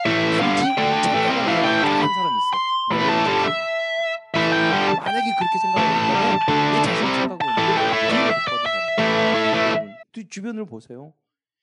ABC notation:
X:1
M:4/4
L:1/8
Q:1/4=167
K:Am
V:1 name="Lead electric guitar"
e2 f g4 z | f g a b3 c'2 | b a2 e4 z | e g2 a g2 a2- |
a6 z2 | z a2 g e d e d | e6 z2 |]
V:2 name="Distorted electric guitar" clef=bass
[A,,E,A,]2 [G,,D,G,] z [D,A,D]2 [A,,E,A,] [C,G,C] | [A,,E,A,]2 [G,,D,G,] z4 z | [A,,E,A,]2 [G,,D,G,] z4 z | [A,,E,A,]2 [G,,D,G,] z4 z |
[A,,E,A,]2 [G,,D,G,] z [D,A,D]2 [A,,E,A,] [C,G,C] | z2 [A,,E,A,]2 [A,EA] [A,,E,A,] z2 | z2 [A,,E,A,]2 [A,EA] [A,,E,A,] z2 |]